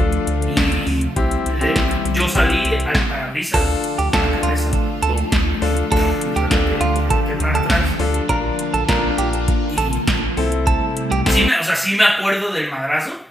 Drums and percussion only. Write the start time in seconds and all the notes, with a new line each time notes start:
0.12 closed hi-hat
0.27 closed hi-hat
0.42 closed hi-hat
0.57 kick, snare, closed hi-hat
0.72 closed hi-hat
0.87 open hi-hat
1.01 closed hi-hat
1.16 kick, closed hi-hat
1.31 closed hi-hat
1.46 closed hi-hat
1.61 closed hi-hat
1.76 kick, snare, closed hi-hat
1.91 closed hi-hat
2.05 closed hi-hat
2.20 closed hi-hat
2.35 kick, closed hi-hat
2.50 closed hi-hat
2.65 closed hi-hat
2.80 closed hi-hat
2.95 kick, snare
3.54 kick, closed hi-hat, crash
3.84 closed hi-hat
3.99 closed hi-hat
4.13 kick, snare, closed hi-hat
4.43 closed hi-hat
4.58 closed hi-hat
4.73 kick, closed hi-hat
5.03 closed hi-hat
5.18 closed hi-hat
5.32 kick, snare, closed hi-hat
5.62 open hi-hat
5.77 closed hi-hat
5.92 kick, closed hi-hat
6.21 closed hi-hat
6.36 closed hi-hat
6.51 kick, snare, closed hi-hat
6.81 closed hi-hat
6.96 closed hi-hat
7.10 kick, closed hi-hat
7.40 closed hi-hat
7.55 closed hi-hat
7.70 kick, snare, closed hi-hat
7.99 open hi-hat
8.14 closed hi-hat
8.29 kick, closed hi-hat
8.59 closed hi-hat
8.74 closed hi-hat
8.89 kick, snare, closed hi-hat
9.18 closed hi-hat
9.33 closed hi-hat
9.48 kick, closed hi-hat
9.78 closed hi-hat
9.93 closed hi-hat
10.07 kick, snare, closed hi-hat
10.37 open hi-hat
10.52 closed hi-hat
10.67 kick, closed hi-hat
10.97 closed hi-hat
11.12 closed hi-hat
11.26 kick, snare, closed hi-hat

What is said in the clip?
Y le- yo salí al parabrisas, güey, con la cabeza, güey. No mames. Y reboté, reboté para atrás. Y sí me, o sea, sí me acuerdo del madrazo,